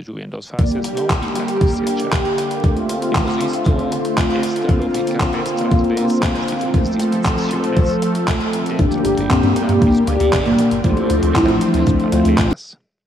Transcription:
0.59 analog synth pad D3 G3 A#3 G4, analog polysynth A#3 D4 G4 D5, kick, closed hi-hat
0.71 closed hi-hat
0.84 closed hi-hat
0.97 closed hi-hat
1.10 kick, clap, closed hi-hat
1.23 closed hi-hat
1.35 closed hi-hat
1.48 closed hi-hat
1.61 kick, closed hi-hat
1.74 closed hi-hat
1.87 analog polysynth A#3 D4 G4 D5, closed hi-hat
2.00 closed hi-hat
2.12 kick, clap, closed hi-hat
2.25 closed hi-hat
2.38 closed hi-hat
2.51 closed hi-hat
2.64 analog synth pad A3 C4 F4, analog polysynth A3 D4 F4 C5, kick, closed hi-hat
2.77 closed hi-hat
2.89 closed hi-hat
3.02 closed hi-hat
3.15 kick, clap, closed hi-hat
3.28 closed hi-hat
3.41 closed hi-hat
3.53 closed hi-hat
3.66 kick, closed hi-hat
3.79 closed hi-hat
3.92 analog polysynth A3 D4 F4 C5, closed hi-hat
4.05 closed hi-hat
4.18 kick, clap, closed hi-hat
4.30 closed hi-hat
4.43 closed hi-hat
4.56 closed hi-hat
4.69 analog synth pad A#3, analog polysynth A#3 D4 F4 C5, kick, closed hi-hat
4.82 closed hi-hat
4.94 closed hi-hat
5.07 closed hi-hat
5.20 kick, clap, closed hi-hat
5.33 closed hi-hat
5.46 closed hi-hat
5.59 closed hi-hat
5.71 kick, closed hi-hat
5.84 closed hi-hat
5.97 analog polysynth A#3 D4 F4 C5, closed hi-hat
6.10 closed hi-hat
6.23 kick, clap, closed hi-hat
6.35 closed hi-hat
6.48 closed hi-hat
6.61 closed hi-hat
6.74 analog synth pad F3 A3 A4, analog polysynth A3 C4 F4 C5, kick, closed hi-hat
6.87 closed hi-hat
7.00 closed hi-hat
7.12 closed hi-hat
7.25 kick, clap, closed hi-hat
7.38 closed hi-hat
7.51 closed hi-hat
7.64 closed hi-hat
7.77 kick, closed hi-hat
7.89 closed hi-hat
8.02 closed hi-hat
8.15 closed hi-hat
8.28 kick, clap, closed hi-hat
8.41 closed hi-hat
8.53 closed hi-hat
8.66 closed hi-hat
8.79 analog synth bass G1, analog synth pad D3 G3 A#3 G4, analog polysynth A#3 D4 G4 D5, soft synth lead D4, kick, closed hi-hat
8.92 closed hi-hat
9.05 analog synth bass G1, closed hi-hat
9.17 analog synth bass G1, closed hi-hat
9.30 analog synth bass G2, soft synth lead C4, kick, clap, closed hi-hat
9.43 analog synth bass G2, closed hi-hat
9.56 closed hi-hat
9.69 analog synth bass G2, soft synth lead A#3, closed hi-hat
9.82 analog synth bass D2, kick, closed hi-hat
9.95 closed hi-hat
10.07 analog synth bass D2, analog polysynth A#3 D4 G4 D5, closed hi-hat
10.20 analog synth bass D2, closed hi-hat
10.33 analog synth bass G1, kick, clap, closed hi-hat
10.46 analog synth bass G1, soft synth lead A#3, closed hi-hat
10.59 closed hi-hat
10.71 analog synth bass G1, closed hi-hat
10.84 analog synth bass D2, analog synth pad F3 A3 C4, analog polysynth F3 A3 D4 C5, soft synth lead F4, kick, closed hi-hat
10.97 closed hi-hat
11.10 analog synth bass D2, closed hi-hat
11.23 analog synth bass D2, closed hi-hat
11.35 analog synth bass D2, soft synth lead E4, kick, clap, closed hi-hat
11.48 analog synth bass A1, closed hi-hat
11.61 closed hi-hat
11.74 analog synth bass D2, soft synth lead D4, closed hi-hat
11.87 analog synth bass D2, kick, closed hi-hat
12.00 closed hi-hat
12.12 analog synth bass D2, analog polysynth A3 D4 F4 C5, closed hi-hat
12.25 analog synth bass D2, closed hi-hat
12.38 analog synth bass A1, kick, clap, closed hi-hat

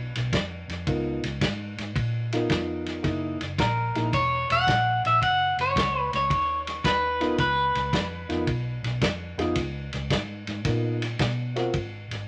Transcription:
Already playing: fingered electric bass B1
0.15 fingered electric bass B1, snare, ride
0.33 kick, snare, ride
0.68 fingered electric bass F2, snare, ride
0.87 fingered electric bass C#2, upright piano B3 D#4 F4 A#4, kick, ride
1.23 fingered electric bass C#2, snare, ride
1.41 fingered electric bass G#2, kick, snare, ride
1.78 fingered electric bass G#2, snare, ride
1.96 fingered electric bass A#2, kick, ride
2.32 upright piano B3 D#4 F4 A#4, snare, ride
2.49 fingered electric bass F2, kick, snare, ride
2.86 snare, ride
3.03 fingered electric bass F#1, upright piano A#3 D#4 E4 G#4, kick, snare, ride
3.41 fingered electric bass F#1, snare, ride
3.58 fingered electric bass A#1, clean electric guitar A#4, kick, snare, ride
3.95 fingered electric bass A#1, upright piano A#3 D#4 E4 G#4, snare, ride
4.13 fingered electric bass E1, clean electric guitar C#5, kick, ride
4.50 fingered electric bass E1, clean electric guitar F#5, snare, ride
4.67 fingered electric bass A#1, kick, snare, ride
5.04 fingered electric bass A#1, clean electric guitar E5, snare, ride
5.22 fingered electric bass F#1, clean electric guitar F#5, kick, ride
5.57 fingered electric bass F#1, clean electric guitar C#5, snare, ride
5.76 fingered electric bass C#2, kick, snare, ride
6.13 fingered electric bass C#2, clean electric guitar C#5, snare, ride
6.30 fingered electric bass D#2, kick, ride
6.67 snare, ride
6.84 fingered electric bass D#2, clean electric guitar B4, kick, snare, ride
7.20 upright piano B3 D#4 F4 A#4, snare, ride
7.38 fingered electric bass C#2, clean electric guitar B4, kick, snare, ride
7.75 fingered electric bass C#2, snare, ride
7.93 fingered electric bass F2, kick, snare, ride
8.29 fingered electric bass F2, upright piano B3 D#4 F4 A#4, snare, ride
8.47 fingered electric bass B1, kick, ride
8.83 fingered electric bass B1, snare, ride
9.01 fingered electric bass F2, kick, snare, ride
9.38 fingered electric bass F2, upright piano B3 D#4 F4 G#4, snare, ride
9.55 fingered electric bass C#2, kick, snare, ride
9.93 fingered electric bass C#2, snare, ride
10.10 fingered electric bass G#2, kick, snare, ride
10.47 fingered electric bass G#2, snare, ride
10.65 fingered electric bass A#2, upright piano B3 D#4 F4 A#4, kick, snare, ride
11.02 snare, ride
11.19 fingered electric bass B2, kick, snare, ride
11.56 upright piano C4 F4 F#4 A#4, snare, ride
11.74 fingered electric bass G#1, kick, ride
12.11 fingered electric bass G#1, snare, ride

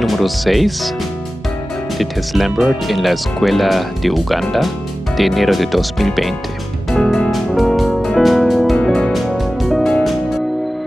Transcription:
Already playing: grand piano C#3 B3 E4 F#4 C#5, tonewheel organ C#3 B3 F#4
0.08 fingered electric bass D#2, snare, closed hi-hat
0.33 kick, closed hi-hat
0.54 fingered electric bass E2, kick, closed hi-hat
0.79 grand piano B3 E4 F#4 D#5, closed hi-hat
0.85 grand piano E5
0.99 fingered electric bass E2, snare, closed hi-hat
1.25 snare, closed hi-hat
1.44 fingered electric bass D#2, grand piano D#3 C#4 E4 G4 D#5, tonewheel organ C#4 G4, kick, closed hi-hat
1.69 grand piano C#4 E4 F#4 D#5, closed hi-hat
1.75 grand piano G4
1.90 fingered electric bass E2, snare, closed hi-hat
2.15 kick, snare, closed hi-hat
2.35 fingered electric bass C#2, clean electric guitar E4, kick, closed hi-hat
2.60 fingered electric bass D#2, grand piano C#4 E4 G4 D#5, clean electric guitar G4, closed hi-hat
2.79 fingered electric bass A1, clean electric guitar A#4, snare, closed hi-hat
3.06 snare, closed hi-hat
3.25 fingered electric bass G#1, grand piano G#2 A3 F#4 G#4 C5, tonewheel organ F#3 A3 C4 G#4, kick, closed hi-hat
3.50 grand piano A3 F#4 G#4 C5, closed hi-hat
3.71 fingered electric bass A1, snare, closed hi-hat
3.96 kick, closed hi-hat
4.16 fingered electric bass F#1, kick, closed hi-hat
4.41 grand piano A3 F#4 G#4 C5, closed hi-hat
4.62 fingered electric bass D2, snare, closed hi-hat
4.87 snare, closed hi-hat
5.06 fingered electric bass C#2, grand piano C#3 B3 E4 F#4 D#5, tonewheel organ E3 B3 F#4 D#5, kick, closed hi-hat
5.32 grand piano B3 E4 F#4 F#5, closed hi-hat
5.52 fingered electric bass E2, snare, closed hi-hat
5.77 kick, closed hi-hat
5.97 fingered electric bass F1, tonewheel organ F3 C#4 G#4, grand piano B3 F4 G#4 C#5, kick, closed hi-hat
6.23 grand piano B3 F4 G#4 C#5, closed hi-hat
6.43 fingered electric bass G1, snare
6.58 snare
6.74 floor tom
6.87 fingered electric bass F#1, tonewheel organ F#3 E4, grand piano A3 F#4 G#4 E5, french horn section A3 E4 F#4, kick, closed hi-hat
7.13 grand piano A3 F#4 G#4 E5, closed hi-hat
7.33 fingered electric bass A1, snare, closed hi-hat
7.59 kick, closed hi-hat
7.79 fingered electric bass G#1, kick, closed hi-hat
8.04 grand piano A3 F#4 G#4 D#5, closed hi-hat
8.24 fingered electric bass E2, snare, closed hi-hat
8.50 snare, closed hi-hat
8.69 fingered electric bass B1, grand piano B2 C#4 G#4 A4 D#5, tonewheel organ D#3 C#4 F#4, french horn section C#4 D#4, kick, closed hi-hat
8.94 grand piano C#4 G#4 A4 D#5, closed hi-hat
9.15 fingered electric bass D#2, snare, closed hi-hat
9.40 kick, snare, closed hi-hat
9.60 fingered electric bass F#2, kick, closed hi-hat
9.85 grand piano C#4 G#4 A4 C#5, closed hi-hat
10.06 fingered electric bass A#1, grand piano D#5 F#5, snare, closed hi-hat
10.31 grand piano A4 C#5, closed hi-hat

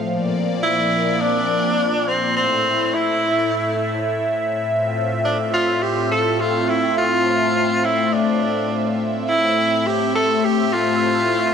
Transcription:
Already playing: analog synth pad F3 C4
0.05 analog synth pad A#2 A#3 D5
0.63 tenor saxophone E4
1.21 tenor saxophone D4
2.08 tenor saxophone C4
2.36 analog synth pad A2 A3 E4 E5, tenor saxophone C4
2.94 tenor saxophone E4
4.67 analog synth pad A3 C4 F4
5.25 tenor saxophone D4
5.54 tenor saxophone F4
5.83 tenor saxophone G4
6.12 tenor saxophone A4
6.40 tenor saxophone F4
6.69 tenor saxophone E4
6.98 tenor saxophone F4
7.85 tenor saxophone E4
8.14 tenor saxophone D4
9.28 analog synth pad A2 A3 C4 E5, tenor saxophone E4
9.87 tenor saxophone G4
10.15 tenor saxophone A4
10.44 tenor saxophone G4
10.73 tenor saxophone F4

